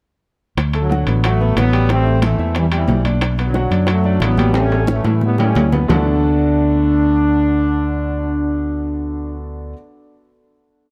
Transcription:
0.57 fingered electric bass D2, high bongo, high conga, high timbale
0.73 grand piano A3 A4, high bongo, high conga, high timbale
0.81 trombone section D3 F#3
0.89 grand piano F#4 F#5, high bongo, high conga, low timbale
1.07 fingered electric bass A1, grand piano B3 B4, high bongo, high conga, high timbale
1.24 grand piano F#3 F#4, trombone section F#3 A3, high bongo, high conga, high timbale
1.40 grand piano B3 B4, high bongo, high conga
1.56 fingered electric bass A1, trombone section F#3 B3, high bongo, low bongo, high conga, high timbale, low timbale
1.73 grand piano G3 G4, high timbale
1.89 grand piano G3 G4, trombone section A3 C4, high bongo, high conga, high timbale
2.06 high bongo, high conga
2.22 trombone section E3 A3, grand piano C4 C5, high bongo, high conga, high timbale, low timbale
2.38 fingered electric bass E2, grand piano E4 E5, high bongo, high conga
2.55 trombone section E3 G3, high bongo, high conga, high timbale
2.71 trombone section C3 E3, grand piano G3 G4, high bongo, high conga, high timbale
2.88 fingered electric bass B1, high bongo, low bongo, high conga, low timbale
3.05 grand piano D4 D5, high conga, high timbale
3.21 high bongo, high timbale
3.38 grand piano B3 B4, high bongo, high conga, high timbale
3.46 trombone section D3 F#3
3.54 grand piano F#4 F#5, high bongo, high conga, low timbale
3.71 fingered electric bass F#2, grand piano D4 D5, high bongo, high conga, high timbale
3.87 grand piano F#3 F#4, trombone section F#3 A3, high bongo, high conga, high timbale
4.04 grand piano D4 D5, high bongo, high conga
4.20 fingered electric bass A1, trombone section F#3 B3, high bongo, low bongo, high conga, high timbale, low timbale
4.38 grand piano G3 G4, high conga, high timbale
4.54 grand piano G3 G4, trombone section A3 C#4, high bongo, high timbale
4.71 high bongo, high conga, high timbale
4.87 trombone section E3 A3, grand piano C#4 C#5, high bongo, high conga
5.04 fingered electric bass A2, grand piano E4 E5, high bongo, high conga, low timbale
5.21 trombone section G3 B3, low bongo, high conga
5.38 grand piano G3 G4, trombone section A3 C#4, low bongo, high conga, low timbale
5.55 fingered electric bass D2, low bongo, high conga, low timbale
5.72 grand piano B3 B4, low bongo, high conga, low timbale
5.88 fingered electric bass D2, grand piano D3 A3 B3 D4 F#4 A4, trombone section D4, low bongo, low conga, low timbale

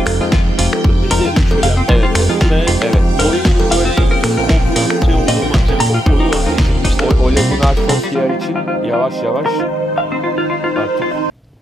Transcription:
Already playing: tine electric piano F3 G#3 C4 D#4 G4, string machine F4 G5
0.06 analog synth bass F1, clean electric guitar F4, finger snap, open hi-hat, cowbell
0.20 analog synth bass F2, tine electric piano F3 G#3 C4 D#4 G#4, clean electric guitar F4
0.32 analog synth bass F2, clean electric guitar F4, kick, snare
0.58 analog synth bass F1, tine electric piano F3 G#3 C4 D#4 G4, clean electric guitar F4, open hi-hat
0.73 finger snap, cowbell
0.84 analog synth bass F2, tine electric piano F3 G#3 C4 D#4 G4, kick
1.10 analog synth bass F1, tine electric piano F3 G#3 C4 D#4 F4, clean electric guitar A#4, open hi-hat
1.25 analog synth bass F2, clean electric guitar F4
1.36 analog synth bass F2, kick, snare
1.51 tine electric piano F3 G#3 C4 D#4 G4, cowbell
1.63 analog synth bass F1, clean electric guitar F5, open hi-hat
1.77 clean electric guitar C4
1.89 analog synth bass F2, tine electric piano F3 G#3 C4 D#4 G4, clean electric guitar F4, kick
2.03 clean electric guitar F4
2.15 analog synth bass F1, clean electric guitar F4, finger snap, open hi-hat, cowbell
2.29 analog synth bass F2, tine electric piano F3 G#3 C4 D#4 G#4, clean electric guitar F4
2.41 analog synth bass F2, clean electric guitar F4, kick, snare
2.67 analog synth bass F1, tine electric piano F3 G#3 C4 D#4 G4, clean electric guitar F4, open hi-hat
2.82 finger snap, cowbell
2.93 analog synth bass F2, tine electric piano F3 G#3 C4 D#4 G4, kick
3.19 analog synth bass F1, tine electric piano F3 G#3 C4 D#4 F4, clean electric guitar A#4, open hi-hat
3.33 analog synth bass F2, clean electric guitar F4
3.45 analog synth bass F2, kick, snare
3.59 tine electric piano F3 G#3 C4 D#4 G4, cowbell
3.71 analog synth bass F1, clean electric guitar F5, open hi-hat
3.85 clean electric guitar C4
3.97 analog synth bass A#1, tine electric piano F3 A#3 C4 C#4 G#4, clean electric guitar A#4, kick
4.11 clean electric guitar A#4
4.23 analog synth bass A#2, clean electric guitar A#4, finger snap, open hi-hat, cowbell
4.37 analog synth bass A#1, tine electric piano F3 A#3 C4 C#4 A#4, clean electric guitar A#4
4.49 analog synth bass A#1, clean electric guitar A#4, kick, snare
4.76 analog synth bass A#2, tine electric piano F3 A#3 C4 C#4 G#4, clean electric guitar A#4, open hi-hat
4.90 finger snap, cowbell
5.02 analog synth bass A#1, tine electric piano F3 A#3 C4 C#4 G#4, kick
5.28 analog synth bass A#2, tine electric piano F3 A#3 C4 C#4 G4, clean electric guitar D#5, open hi-hat
5.42 analog synth bass A#1, clean electric guitar A#4
5.54 analog synth bass A#1, kick, snare
5.68 tine electric piano F3 A#3 C4 C#4 G#4, cowbell
5.80 analog synth bass A#2, clean electric guitar A#5, open hi-hat
5.94 clean electric guitar F4
6.06 analog synth bass D#2, tine electric piano F3 A#3 C#4 D#4 G4, clean electric guitar D#4, kick
6.20 clean electric guitar D#4
6.32 analog synth bass D#1, clean electric guitar D#4, finger snap, open hi-hat, cowbell
6.46 analog synth bass D#2, tine electric piano F3 A#3 C#4 D#4 A#4, clean electric guitar D#4
6.58 analog synth bass D#2, clean electric guitar D#4, kick, snare
6.84 analog synth bass D#1, tine electric piano F3 A#3 C#4 D#4 G4, clean electric guitar D#4, kick, open hi-hat
6.99 finger snap, cowbell
7.10 analog synth bass C2, tine electric piano G3 A#3 C4 E4 G4, kick
7.36 analog synth bass C3, tine electric piano G3 A#3 C4 E4 G4, clean electric guitar C4, open hi-hat
7.51 analog synth bass C2, clean electric guitar G3
7.63 analog synth bass C2, kick, snare
7.77 tine electric piano G3 A#3 C4 E4 G4, cowbell
7.89 analog synth bass C3, clean electric guitar C4, open hi-hat
8.04 clean electric guitar G3
8.14 tine electric piano F3 G#3 C4 D#4 G4, string machine D#4 C5, clean electric guitar F4
8.29 clean electric guitar F4
8.41 clean electric guitar F4
8.56 clean electric guitar F4
8.68 clean electric guitar F4
8.93 clean electric guitar F4
9.46 clean electric guitar A#4
9.60 clean electric guitar F4
9.98 clean electric guitar F5
10.12 clean electric guitar C4
10.24 clean electric guitar F4
10.38 clean electric guitar F4
10.50 clean electric guitar F4
10.64 clean electric guitar F4
10.76 clean electric guitar F4
11.02 clean electric guitar F4

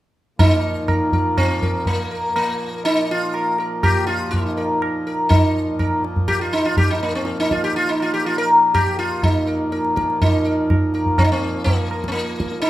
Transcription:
0.39 harmonium A#2 F3, sitar D#4, tabla tin, tabla ge
0.88 sitar A#4, tabla na, tabla ge
1.12 sitar A#4, tabla ge
1.37 sitar C4, tabla na, tabla ge
1.62 sitar A#4, tabla ge
1.86 sitar A#3, tabla tin, tabla ge
2.11 sitar A#4
2.36 sitar A#3, tabla na
2.85 sitar D#4, tabla tin
3.11 sitar F4
3.34 sitar A#4, tabla na
3.58 sitar A#4, tabla na
3.83 sitar G4, tabla na, tabla ge
4.07 sitar F4, tabla te
4.31 sitar D#4, tabla tin, tabla ge
4.57 sitar A#4
4.82 tabla na
5.07 sitar A#4
5.29 sitar D#4, tabla tin, tabla ge
5.79 sitar A#4, tabla na, tabla ge
6.04 tabla te
6.16 tabla ge
6.28 sitar G4, tabla na, tabla ge
6.41 sitar F4
6.53 sitar D#4
6.65 sitar F4
6.77 sitar G4, tabla tin, tabla ge
6.90 sitar D#4
7.03 sitar A#3
7.15 sitar C4
7.25 tabla te
7.37 sitar D#4, tabla te
7.51 sitar F4, tabla ke
7.63 sitar G4, tabla te
7.75 sitar F4, tabla tin
7.89 sitar D#4
8.00 sitar F4, tabla na
8.14 sitar G4
8.25 sitar F4, tabla na
8.38 sitar A#4
8.74 sitar G4, tabla na, tabla ge
8.99 sitar F4
9.23 sitar D#4, tabla tin, tabla ge
9.47 sitar A#4
9.72 sitar A#4, tabla te
9.85 tabla te
9.96 sitar A#4, tabla ke
10.10 tabla te
10.21 harmonium A#2 F3, sitar D#4, tabla tin, tabla ge
10.45 sitar A#4
10.70 tabla na, tabla ge
10.94 sitar A#4, tabla te
11.06 tabla ge
11.18 sitar C4, tabla na, tabla ge
11.24 sitar D#4
11.32 sitar C4
11.64 sitar A#3, tabla tin, tabla ge
11.91 tabla na
12.04 sitar C4, tabla ke
12.12 sitar A#3
12.16 tabla te
12.28 tabla te
12.40 tabla ke
12.52 tabla te
12.62 sitar D#4, tabla tin

